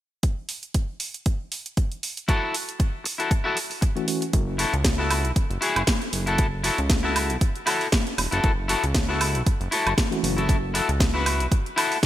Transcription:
0.23 kick, closed hi-hat
0.49 open hi-hat
0.63 closed hi-hat
0.74 kick, closed hi-hat
1.00 open hi-hat
1.14 closed hi-hat
1.26 kick, closed hi-hat
1.52 open hi-hat
1.66 closed hi-hat
1.77 kick, closed hi-hat
1.92 closed hi-hat
2.03 open hi-hat
2.17 closed hi-hat
2.28 E4 F#4 A4, kick, closed hi-hat
2.54 open hi-hat
2.69 closed hi-hat
2.79 muted clean electric guitar stroke, kick, closed hi-hat
3.04 muted clean electric guitar stroke, open hi-hat
3.18 E4 F#4 A4, closed hi-hat
3.31 kick, closed hi-hat
3.44 E4 F#4 A4
3.57 open hi-hat
3.70 muted clean electric guitar stroke, open hi-hat
3.81 muted clean electric guitar stroke, kick, closed hi-hat
3.96 E3 A3 C#4 F#4, muted clean electric guitar stroke, closed hi-hat
4.07 E3 A3 C#4 F#4, open hi-hat
4.21 muted clean electric guitar stroke, closed hi-hat
4.33 F#1, kick, closed hi-hat
4.58 E4 F#4 A4, open hi-hat
4.73 C#2, closed hi-hat
4.84 muted clean electric guitar stroke, kick, snare, closed hi-hat
4.98 E4 F#4 A4
5.10 open hi-hat, high woodblock
5.24 B1, closed hi-hat
5.36 F#1, kick, closed hi-hat
5.50 F#1, closed hi-hat
5.61 E4 F#4 G#4, open hi-hat
5.76 F#1, closed hi-hat, high woodblock
5.87 kick, snare, closed hi-hat
6.01 muted clean electric guitar stroke, closed hi-hat
6.13 F#1, open hi-hat
6.26 E4 F#4 A4, closed hi-hat
6.38 kick, closed hi-hat
6.64 E4 F#4 A4, open hi-hat
6.78 C#2, closed hi-hat
6.89 muted clean electric guitar stroke, kick, snare, closed hi-hat
7.03 E4 F#4 A4
7.16 open hi-hat, high woodblock
7.30 B1, closed hi-hat
7.41 kick, closed hi-hat
7.56 closed hi-hat
7.66 E4 F#4 A4, open hi-hat, high woodblock
7.81 open hi-hat
7.92 kick, snare, closed hi-hat
8.06 muted clean electric guitar stroke, closed hi-hat
8.18 E1, open hi-hat, high woodblock
8.31 F#1 E4 F#4 A4, closed hi-hat
8.44 F#1, kick, closed hi-hat
8.68 E4 F#4 A4, open hi-hat
8.84 C#2, closed hi-hat
8.94 muted clean electric guitar stroke, kick, snare, closed hi-hat
9.09 E4 F#4 A4
9.21 open hi-hat, high woodblock
9.35 B1, closed hi-hat
9.46 F#1, kick, closed hi-hat
9.61 F#1, closed hi-hat
9.71 E4 F#4 A4, open hi-hat
9.86 F#1, closed hi-hat, high woodblock
9.98 kick, snare, closed hi-hat
10.11 E3 A3 C#4 F#4, muted clean electric guitar stroke, closed hi-hat
10.23 F#1 E3 A3 C#4 F#4, open hi-hat
10.37 E4 F#4 A4, closed hi-hat
10.49 kick, closed hi-hat
10.74 E4 F#4 A4, open hi-hat
10.89 C#2, closed hi-hat
10.99 muted clean electric guitar stroke, kick, snare, closed hi-hat
11.14 E4 F#4 B4
11.26 open hi-hat, high woodblock
11.40 B1, closed hi-hat
11.52 kick, closed hi-hat
11.66 closed hi-hat
11.76 E4 F#4 A4, open hi-hat, high woodblock
11.92 open hi-hat

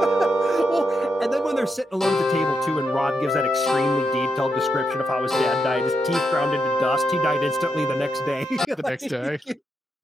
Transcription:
Already playing: G2 A#3 D4 G4 A#4 D6
2.01 C3 C4 E4 G4 C5
2.86 D5
3.26 E5
3.66 C4 E4 G4 C5
4.52 A4
4.91 G4
5.31 C3 C4 E4 A4 C5
5.74 A#4
6.13 C4 E4 A4 C5
8.58 F3 C4 F4 A4 F5

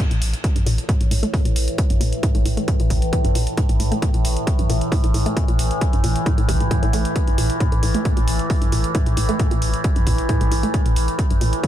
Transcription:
0.00 A2 E3
0.11 A1 A#2, closed hi-hat
0.22 A1, open hi-hat
0.34 closed hi-hat
0.44 kick, closed hi-hat
0.56 A1 G2, closed hi-hat
0.66 A1 A#2, open hi-hat
0.78 closed hi-hat
0.89 A2, kick, closed hi-hat
1.00 A1 A2, closed hi-hat
1.11 A1 A2, open hi-hat
1.23 A3, closed hi-hat
1.33 A2, kick, open hi-hat
1.45 A1 A#2, closed hi-hat
1.56 A1, open hi-hat
1.68 closed hi-hat
1.78 kick, closed hi-hat
1.90 A1 G2, closed hi-hat
2.01 A1 A#2, open hi-hat
2.12 closed hi-hat
2.23 A2, kick, closed hi-hat
2.35 A1 A2, closed hi-hat
2.45 A1 A2, open hi-hat
2.57 A3, closed hi-hat
2.68 A2, kick, closed hi-hat
2.80 A1 A#2, closed hi-hat
2.90 A1, kick, open hi-hat
3.02 closed hi-hat
3.13 kick, closed hi-hat
3.24 A1 G2, closed hi-hat
3.35 A1 A#2, open hi-hat
3.47 closed hi-hat
3.57 A2, kick, closed hi-hat
3.69 A1 A2, closed hi-hat
3.80 A1 A2, open hi-hat
3.92 A3, closed hi-hat
4.02 A2, kick, closed hi-hat
4.14 A1 A#2, closed hi-hat
4.25 A1, open hi-hat
4.37 closed hi-hat
4.47 kick, closed hi-hat
4.59 A1 G2, closed hi-hat
4.70 A1 A#2, open hi-hat
4.81 closed hi-hat
4.92 A2, kick, open hi-hat
5.04 A1 A2, closed hi-hat
5.14 A1 A2, open hi-hat
5.26 A3, closed hi-hat
5.37 A2, kick, closed hi-hat
5.48 A1 A#2, closed hi-hat
5.59 A1, open hi-hat
5.71 closed hi-hat
5.81 kick, closed hi-hat
5.93 A1 G2, closed hi-hat
6.04 A1 A#2, open hi-hat
6.16 closed hi-hat
6.26 A2, kick, closed hi-hat
6.38 A1 A2, closed hi-hat
6.49 A1 C3, kick, open hi-hat
6.60 A2, closed hi-hat
6.71 A2, kick, closed hi-hat
6.83 A1 A2, closed hi-hat
6.93 A1 A3, open hi-hat
7.05 closed hi-hat
7.16 kick, closed hi-hat
7.27 A1 G2, closed hi-hat
7.38 A1 A#2, open hi-hat
7.50 closed hi-hat
7.60 A2, kick, closed hi-hat
7.72 A1 A2, closed hi-hat
7.83 A1 A2, open hi-hat
7.94 A3, closed hi-hat
8.05 A2, kick, closed hi-hat
8.17 A1 A#2, closed hi-hat
8.28 A1, open hi-hat
8.39 closed hi-hat
8.50 kick, open hi-hat
8.62 A1 G2, closed hi-hat
8.72 A1 A#2, open hi-hat
8.84 closed hi-hat
8.95 A2, kick, closed hi-hat
9.06 A1 A2, closed hi-hat
9.17 A1 A2, open hi-hat
9.29 A3, closed hi-hat
9.39 A2, kick, closed hi-hat
9.51 A1 A#2, closed hi-hat
9.62 A1, open hi-hat
9.74 closed hi-hat
9.84 kick, closed hi-hat
9.96 A1 G2, closed hi-hat
10.07 A1 A#2, kick, open hi-hat
10.18 closed hi-hat
10.29 A2, kick, closed hi-hat
10.41 A1 A2, closed hi-hat
10.52 A1 A2, open hi-hat
10.63 A3, closed hi-hat
10.74 A2, kick, closed hi-hat
10.86 A1 A#2, closed hi-hat
10.96 A1, open hi-hat
11.08 closed hi-hat
11.19 kick, closed hi-hat
11.30 A1 G2, closed hi-hat
11.41 A1 A#2, open hi-hat
11.53 closed hi-hat
11.63 A2, kick, closed hi-hat

